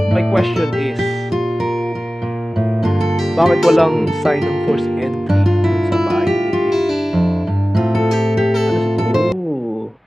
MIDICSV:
0, 0, Header, 1, 2, 480
1, 0, Start_track
1, 0, Tempo, 614125
1, 295, Time_signature, 4, 2, 24, 8
1, 7286, End_track
2, 0, Start_track
2, 0, Title_t, "Steel-string acoustic guitar"
2, 0, Program_c, 0, 25
2, 0, Note_on_c, 0, 43, 57
2, 0, Note_on_c, 0, 57, 48
2, 0, Note_on_c, 0, 74, 95
2, 84, Note_off_c, 0, 43, 0
2, 84, Note_on_c, 0, 45, 64
2, 276, Note_off_c, 0, 57, 0
2, 289, Note_on_c, 0, 65, 83
2, 292, Note_off_c, 0, 74, 0
2, 297, Note_off_c, 0, 45, 0
2, 299, Note_on_c, 0, 46, 79
2, 425, Note_off_c, 0, 65, 0
2, 437, Note_on_c, 0, 69, 93
2, 564, Note_off_c, 0, 69, 0
2, 567, Note_on_c, 0, 67, 75
2, 762, Note_off_c, 0, 67, 0
2, 771, Note_on_c, 0, 67, 86
2, 1027, Note_off_c, 0, 67, 0
2, 1031, Note_on_c, 0, 65, 83
2, 1249, Note_on_c, 0, 70, 80
2, 1515, Note_off_c, 0, 65, 0
2, 1526, Note_on_c, 0, 65, 47
2, 1724, Note_off_c, 0, 46, 0
2, 1733, Note_on_c, 0, 46, 61
2, 1996, Note_off_c, 0, 46, 0
2, 1999, Note_on_c, 0, 45, 62
2, 2208, Note_on_c, 0, 43, 74
2, 2211, Note_off_c, 0, 70, 0
2, 2211, Note_on_c, 0, 50, 52
2, 2214, Note_off_c, 0, 45, 0
2, 2215, Note_on_c, 0, 58, 47
2, 2223, Note_off_c, 0, 65, 0
2, 2226, Note_on_c, 0, 65, 80
2, 2349, Note_on_c, 0, 69, 97
2, 2490, Note_off_c, 0, 69, 0
2, 2490, Note_on_c, 0, 67, 83
2, 2658, Note_off_c, 0, 65, 0
2, 2667, Note_on_c, 0, 65, 66
2, 2693, Note_off_c, 0, 67, 0
2, 2702, Note_on_c, 0, 67, 103
2, 2834, Note_off_c, 0, 67, 0
2, 2834, Note_on_c, 0, 69, 99
2, 2959, Note_off_c, 0, 69, 0
2, 2962, Note_on_c, 0, 70, 88
2, 3174, Note_off_c, 0, 65, 0
2, 3175, Note_off_c, 0, 70, 0
2, 3182, Note_on_c, 0, 69, 88
2, 3310, Note_off_c, 0, 69, 0
2, 3322, Note_on_c, 0, 67, 77
2, 3451, Note_on_c, 0, 65, 85
2, 3646, Note_off_c, 0, 58, 0
2, 3655, Note_on_c, 0, 58, 44
2, 3915, Note_off_c, 0, 65, 0
2, 3924, Note_on_c, 0, 65, 49
2, 3927, Note_off_c, 0, 67, 0
2, 4105, Note_off_c, 0, 43, 0
2, 4109, Note_off_c, 0, 58, 0
2, 4134, Note_on_c, 0, 43, 76
2, 4135, Note_off_c, 0, 65, 0
2, 4138, Note_on_c, 0, 62, 81
2, 4262, Note_off_c, 0, 62, 0
2, 4265, Note_on_c, 0, 65, 86
2, 4407, Note_on_c, 0, 64, 87
2, 4618, Note_off_c, 0, 64, 0
2, 4626, Note_on_c, 0, 64, 100
2, 4747, Note_off_c, 0, 65, 0
2, 4768, Note_on_c, 0, 65, 97
2, 4886, Note_off_c, 0, 64, 0
2, 4898, Note_on_c, 0, 67, 103
2, 5094, Note_off_c, 0, 65, 0
2, 5103, Note_on_c, 0, 65, 83
2, 5250, Note_off_c, 0, 67, 0
2, 5250, Note_on_c, 0, 64, 89
2, 5384, Note_off_c, 0, 65, 0
2, 5384, Note_on_c, 0, 62, 82
2, 5569, Note_off_c, 0, 43, 0
2, 5572, Note_on_c, 0, 41, 60
2, 5837, Note_off_c, 0, 41, 0
2, 5840, Note_on_c, 0, 43, 66
2, 5853, Note_off_c, 0, 64, 0
2, 6054, Note_on_c, 0, 45, 81
2, 6055, Note_off_c, 0, 50, 0
2, 6056, Note_off_c, 0, 43, 0
2, 6067, Note_off_c, 0, 62, 0
2, 6068, Note_on_c, 0, 60, 54
2, 6070, Note_on_c, 0, 65, 91
2, 6211, Note_on_c, 0, 69, 90
2, 6338, Note_off_c, 0, 65, 0
2, 6338, Note_on_c, 0, 67, 95
2, 6534, Note_off_c, 0, 67, 0
2, 6544, Note_on_c, 0, 67, 94
2, 6666, Note_off_c, 0, 69, 0
2, 6675, Note_on_c, 0, 69, 101
2, 6806, Note_off_c, 0, 67, 0
2, 6809, Note_on_c, 0, 65, 53
2, 7012, Note_off_c, 0, 69, 0
2, 7021, Note_on_c, 0, 69, 95
2, 7143, Note_off_c, 0, 69, 0
2, 7146, Note_on_c, 0, 72, 99
2, 7283, Note_off_c, 0, 72, 0
2, 7286, Note_off_c, 0, 45, 0
2, 7286, Note_off_c, 0, 60, 0
2, 7286, Note_off_c, 0, 65, 0
2, 7286, End_track
0, 0, End_of_file